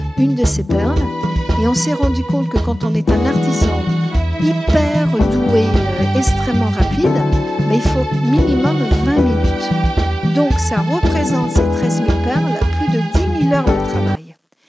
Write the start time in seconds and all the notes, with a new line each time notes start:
Already playing: E3 C4 D4 F#4 A4 A5
0.03 closed hi-hat
0.17 D3, closed hi-hat, high conga
0.29 closed hi-hat
0.44 D2, kick, snare, cowbell, muted conga
0.56 high conga
0.69 E2 E3 B3 D4 G4 B4 B5, closed hi-hat, low conga
0.83 closed hi-hat, low conga
0.96 kick, closed hi-hat, cowbell
1.10 closed hi-hat
1.22 E3, closed hi-hat, cowbell, muted conga, high conga
1.36 kick, closed hi-hat
1.49 E2, kick, snare, cowbell, muted conga, high conga
1.62 closed hi-hat
1.76 E3, open hi-hat, high conga, low conga
1.89 closed hi-hat
2.02 E2, kick, closed hi-hat, cowbell
2.29 E3, closed hi-hat, high conga
2.42 closed hi-hat
2.56 E2, kick, snare, cowbell, muted conga
2.68 high conga
2.81 E3, open hi-hat, cowbell, muted conga, low conga
2.94 closed hi-hat, low conga
3.07 E2 E3 G#3 B3 D4 F#4 G#4 F#5, kick, crash, muted conga
3.35 E3, closed hi-hat, muted conga, high conga
3.49 closed hi-hat
3.61 E2, kick, snare, high conga
3.74 closed hi-hat
3.87 E3, closed hi-hat, high conga, low conga
4.01 snare, closed hi-hat
4.13 E2 E4 E5, kick, closed hi-hat, muted conga
4.40 E3, closed hi-hat, muted conga, high conga
4.54 closed hi-hat
4.67 E2, kick, snare, muted conga
4.79 high conga
4.94 E3, closed hi-hat, muted conga, low conga
5.05 closed hi-hat, low conga
5.19 G1 G3 A3 B3 D4 G4 G5, kick, closed hi-hat, muted conga
5.35 closed hi-hat
5.46 G2, closed hi-hat, muted conga, high conga
5.62 closed hi-hat
5.72 G1, kick, snare, muted conga, high conga
5.99 G2, closed hi-hat, muted conga, high conga, low conga
6.13 snare, closed hi-hat
6.26 G1, kick, closed hi-hat, muted conga
6.40 closed hi-hat
6.53 G2, closed hi-hat, high conga
6.67 closed hi-hat
6.79 G1, kick, snare, muted conga
6.91 high conga
7.03 D3 F#3 C4 D4 E4 A4 A5, closed hi-hat, muted conga, low conga
7.19 closed hi-hat, low conga
7.32 kick, closed hi-hat, muted conga
7.47 closed hi-hat
7.59 D3, closed hi-hat, muted conga, high conga
7.74 closed hi-hat
7.84 D2, kick, snare, high conga
7.99 closed hi-hat
8.11 D3, closed hi-hat, muted conga, high conga, low conga
8.24 snare, closed hi-hat
8.37 D2 F3 C4 D4 E4 F#4 B4 F#5, kick, closed hi-hat, muted conga
8.44 F#3
8.51 closed hi-hat
8.64 D3, closed hi-hat, muted conga, high conga
8.77 closed hi-hat
8.91 D2, kick, snare, muted conga
9.03 closed hi-hat, high conga
9.16 E2 G3 B3 D4 E4 G4 B4 G5, closed hi-hat, muted conga, low conga
9.30 closed hi-hat, low conga
9.43 kick, closed hi-hat, muted conga
9.58 closed hi-hat
9.70 E3, closed hi-hat, muted conga, high conga
9.84 kick, closed hi-hat
9.97 E2, kick, snare, muted conga, high conga
10.11 closed hi-hat
10.23 E3, open hi-hat, muted conga, high conga, low conga
10.37 closed hi-hat
10.49 E2 A4 A5, kick, closed hi-hat, muted conga
10.77 E3, closed hi-hat, muted conga, high conga
10.90 closed hi-hat
11.03 E2 G3 B3 D4 E4 B4, kick, snare, muted conga
11.15 closed hi-hat, high conga
11.29 E3, open hi-hat, low conga
11.43 closed hi-hat, low conga
11.55 E2 G#3 B3 D4 E4 G#4 B4 G#5, kick, closed hi-hat, cowbell, muted conga
11.70 closed hi-hat
11.82 E3, closed hi-hat, muted conga, high conga
11.96 closed hi-hat
12.08 E2, kick, snare, cowbell, high conga
12.35 E3, closed hi-hat, muted conga, high conga, low conga
12.47 snare, closed hi-hat
12.61 E2, kick, closed hi-hat, cowbell, muted conga
12.75 closed hi-hat
12.87 E3, closed hi-hat, high conga
13.01 closed hi-hat
13.14 E2, kick, snare, cowbell, muted conga
13.27 high conga
13.40 E3, closed hi-hat, muted conga, low conga
13.54 closed hi-hat, low conga
13.66 G1 G3 B3 D4 G4 A4 G5, kick, closed hi-hat, cowbell
13.80 closed hi-hat
13.93 G2, closed hi-hat, high conga
14.07 closed hi-hat